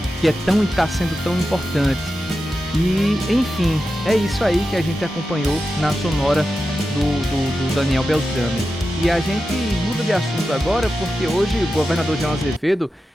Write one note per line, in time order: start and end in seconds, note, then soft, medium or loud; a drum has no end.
0.03 0.24 F1 medium
0.03 0.70 F2 medium
0.03 0.71 C3 medium
0.03 0.73 F3 medium
0.03 0.71 A3 loud
0.03 0.71 C4 loud
0.03 kick loud
0.03 open hi-hat medium
0.16 snare soft
0.26 0.46 A1 medium
0.26 open hi-hat medium
0.39 snare soft
0.49 0.68 F1 medium
0.49 0.72 F5 medium
0.49 snare loud
0.49 open hi-hat medium
0.72 0.91 F1 medium
0.72 1.84 F2 medium
0.72 1.83 C3 medium
0.72 1.85 F3 medium
0.72 1.84 A3 medium
0.72 1.83 C4 medium
0.72 1.17 G5 medium
0.72 kick medium
0.72 open hi-hat medium
0.94 1.13 F1 medium
0.94 kick loud
0.94 open hi-hat medium
1.17 1.36 F1 loud
1.17 1.83 F5 medium
1.17 open hi-hat medium
1.37 1.58 D#2 medium
1.37 1.82 F2 medium
1.37 1.82 C3 medium
1.37 snare loud
1.37 open hi-hat medium
1.41 1.85 F3 medium
1.62 1.81 F1 medium
1.62 open hi-hat medium
1.84 2.04 D#2 medium
1.84 2.51 D#3 medium
1.84 2.54 F3 medium
1.84 2.53 A#3 loud
1.84 2.51 D#4 loud
1.84 2.06 F5 medium
1.84 kick loud
1.84 open hi-hat medium
1.97 snare soft
2.06 2.25 F2 medium
2.06 2.29 F5 medium
2.06 open hi-hat medium
2.28 2.48 D#2 medium
2.28 2.74 D#5 medium
2.28 snare loud
2.28 open hi-hat medium
2.52 2.71 D#2 medium
2.52 3.65 D#3 medium
2.52 3.65 F3 medium
2.52 3.66 A#3 medium
2.52 3.64 D#4 medium
2.52 kick medium
2.52 open hi-hat medium
2.75 2.93 D#2 loud
2.75 kick loud
2.75 open hi-hat medium
2.95 3.15 D#2 loud
2.95 3.63 D5 loud
2.95 open hi-hat medium
3.18 3.38 C2 medium
3.18 3.62 D#3 medium
3.18 3.66 A#3 medium
3.18 3.64 D#4 medium
3.18 snare loud
3.18 open hi-hat medium
3.41 3.61 D#2 medium
3.41 open hi-hat medium
3.63 3.83 G1 medium
3.63 4.31 G2 medium
3.63 4.31 D3 medium
3.63 4.31 G3 medium
3.63 4.32 A#3 medium
3.63 3.85 C5 loud
3.63 kick loud
3.63 open hi-hat medium
3.67 4.31 D4 loud
3.86 4.05 A#1 medium
3.86 4.09 C5 loud
3.86 open hi-hat medium
4.09 4.28 G1 medium
4.09 4.32 A#4 medium
4.09 snare loud
4.09 open hi-hat medium
4.31 4.51 G1 medium
4.31 5.43 G2 medium
4.31 5.44 D3 medium
4.31 5.44 G3 medium
4.31 5.44 A#3 medium
4.31 5.43 D4 medium
4.31 4.76 G4 medium
4.31 kick medium
4.31 open hi-hat medium
4.54 4.73 G1 medium
4.54 kick loud
4.54 open hi-hat medium
4.77 4.97 G1 loud
4.77 open hi-hat medium
4.98 5.41 G2 medium
4.98 5.43 D3 medium
4.98 5.44 G3 medium
5.44 5.82 G1 medium
5.44 6.10 G2 medium
5.44 6.11 D3 loud
5.44 6.12 G3 medium
5.44 6.10 A#3 loud
5.44 6.10 D4 loud
5.44 5.77 G4 loud
5.44 kick loud
5.44 crash loud
5.44 crash medium
5.67 crash medium
5.80 5.92 F4 loud
5.89 6.08 G1 medium
5.89 6.25 D4 medium
5.89 snare loud
5.89 crash medium
6.11 6.30 D2 medium
6.11 7.22 G2 medium
6.11 7.23 D3 medium
6.11 7.23 G3 medium
6.11 7.22 A#3 medium
6.11 7.22 D4 medium
6.11 kick medium
6.11 crash medium
6.27 6.68 D4 loud
6.34 6.53 G2 loud
6.34 crash medium
6.56 6.76 D2 loud
6.56 crash medium
6.69 7.00 D4 loud
6.78 6.98 G2 loud
6.78 snare loud
6.78 crash medium
7.01 7.20 G1 loud
7.01 7.70 F4 loud
7.01 kick loud
7.01 crash medium
7.23 7.43 F1 medium
7.23 7.89 F2 medium
7.23 7.90 C3 loud
7.23 7.92 F3 loud
7.23 7.90 A3 loud
7.23 7.90 C4 loud
7.23 kick loud
7.23 crash medium
7.46 7.66 F1 medium
7.46 crash medium
7.69 7.88 F1 medium
7.69 7.90 D4 medium
7.69 snare loud
7.69 crash medium
7.91 8.10 F1 medium
7.91 9.03 F2 medium
7.91 9.02 C3 medium
7.91 9.04 F3 medium
7.91 9.02 A3 medium
7.91 9.02 C4 medium
7.91 8.55 C4 medium
7.91 kick medium
7.91 crash medium
8.14 8.51 C2 loud
8.14 crash loud
8.36 crash medium
8.58 8.77 F1 loud
8.58 snare loud
8.58 crash medium
8.81 9.00 F2 loud
8.81 kick loud
8.81 crash medium
9.03 9.41 D#2 loud
9.03 9.69 D#3 medium
9.03 9.73 F3 medium
9.03 9.72 A#3 loud
9.03 9.71 D#4 loud
9.03 9.39 G4 loud
9.03 kick loud
9.03 crash medium
9.26 crash medium
9.38 9.51 F4 loud
9.48 9.67 D#2 medium
9.48 9.82 D#4 medium
9.48 snare loud
9.48 crash loud
9.70 9.90 A#2 medium
9.70 10.84 F3 medium
9.70 10.84 A#3 medium
9.70 10.82 D#4 medium
9.70 kick medium
9.70 crash medium
9.74 10.83 D#3 medium
9.83 10.27 D#4 loud
9.92 10.12 D#3 loud
9.92 crash loud
10.15 10.35 A#2 loud
10.15 crash medium
10.27 10.61 F4 loud
10.38 10.57 D#3 loud
10.38 snare loud
10.38 crash medium
10.60 10.79 C2 loud
10.60 11.31 F4 loud
10.60 kick loud
10.60 crash medium
10.83 11.02 A#1 loud
10.83 11.49 A#2 medium
10.83 11.53 F3 loud
10.83 11.52 A#3 loud
10.83 11.50 C4 loud
10.83 kick loud
10.83 crash medium
11.06 11.25 A#1 loud
11.06 crash medium
11.28 11.47 A#1 medium
11.28 11.76 G4 loud
11.28 snare loud
11.28 crash medium
11.50 11.69 A#1 medium
11.50 12.56 A#2 medium
11.50 12.56 F3 medium
11.50 12.56 A#3 medium
11.50 12.56 C4 medium
11.50 kick medium
11.50 crash medium
11.73 12.10 F2 loud
11.73 12.17 F4 medium
11.73 crash medium
11.96 crash medium
12.17 12.36 A#1 loud
12.17 snare medium
12.29 high tom medium
12.40 12.56 C2 loud
12.40 mid tom loud
12.52 floor tom loud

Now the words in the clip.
que é tão e está sendo tão importante. E, enfim, é isso aí que a gente acompanhou na sonora do, do, do Daniel Beltrame. E a gente muda de assunto agora porque hoje o governador João Azevedo